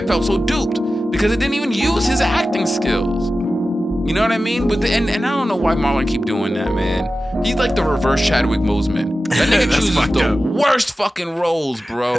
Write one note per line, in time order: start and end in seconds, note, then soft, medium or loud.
0.00 0.11 F#3 medium
0.00 0.08 A#3 medium
0.00 0.12 C#4 medium
0.00 0.12 F#4 medium
0.00 0.31 A#4 medium
0.00 0.12 C#5 medium
0.07 0.63 F#1 loud
0.07 0.47 G#3 loud
0.07 0.48 A#3 loud
0.07 0.49 D#4 loud
0.11 0.50 F4 loud
0.66 1.50 G#3 medium
0.66 1.51 A#3 medium
0.66 1.52 D#4 medium
0.70 1.53 F4 medium
1.14 1.46 G#1 medium
1.78 2.35 G#3 medium
1.78 2.36 A#3 medium
1.78 2.37 D#4 medium
1.78 2.02 G#5 medium
1.83 2.35 A#1 medium
1.83 2.38 F4 loud
2.05 2.16 F#5 medium
2.16 2.37 F5 medium
2.40 2.51 D#5 medium
2.50 2.79 G#3 medium
2.50 2.79 A#3 medium
2.50 2.80 D#4 medium
2.50 2.84 C#5 medium
2.55 2.81 F4 medium
2.84 3.39 D#1 loud
2.84 3.24 F#3 loud
2.84 3.24 A#3 loud
2.84 3.25 C#4 loud
2.88 3.26 F4 loud
3.41 3.46 F3 medium
3.41 4.27 A#3 medium
3.41 4.28 C#4 medium
3.46 4.29 F#3 medium
3.46 4.28 D#4 medium
3.90 4.22 F1 medium
4.57 5.11 F#1 medium
4.57 5.35 F#3 medium
4.57 5.36 A#3 medium
4.57 5.37 C#4 medium
4.62 5.38 G#4 loud
5.60 6.15 F#1 loud
5.60 6.00 G#3 loud
5.60 6.00 A#3 loud
5.60 6.01 D#4 loud
5.64 5.96 F4 loud
5.97 6.18 F4 medium
6.19 6.30 F#4 medium
6.32 6.52 G#4 medium
6.51 6.64 C5 medium
6.66 6.98 G#1 medium
6.66 6.87 A#4 medium
6.66 6.98 A#5 medium
6.87 7.20 C#5 medium
7.00 7.32 D#1 loud
7.00 7.32 F#5 medium
7.33 7.67 F1 loud
7.33 7.88 F#3 medium
7.33 7.89 A#3 medium
7.33 7.90 C#4 medium
7.33 7.55 D#5 medium
7.37 7.91 F4 medium
7.57 7.68 F5 medium
7.69 8.01 G#1 medium
7.69 8.01 C#5 medium
8.01 8.36 A1 loud
8.01 8.30 F#3 medium
8.01 8.31 A#3 medium
8.01 8.32 C#4 medium
8.01 8.36 D#5 medium
8.06 8.32 G#4 medium
8.36 8.91 A#1 loud
8.36 8.76 F3 loud
8.36 8.77 G#3 medium
8.36 8.77 C4 medium
8.41 8.78 D#4 loud
8.92 9.30 F3 medium
8.92 9.31 G#3 medium
8.92 9.32 C4 medium
8.97 9.32 D#4 medium
9.37 9.94 F3 medium
9.37 9.95 G#3 medium
9.37 9.96 C4 medium
9.41 10.06 G#1 medium
9.41 9.50 D4 medium
9.48 10.00 D#4 loud
10.07 10.42 A#1 loud
10.07 10.63 F3 medium
10.07 10.63 G#3 medium
10.07 10.63 C4 medium
10.12 10.63 F4 medium
10.45 10.63 G#4 medium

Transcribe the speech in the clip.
felt so duped because it didn't even use his acting skills. You know what I mean? But the, and and I don't know why Marlon keep doing that, man. He's like the reverse Chadwick Boseman. That nigga chooses the up. worst fucking roles, bro.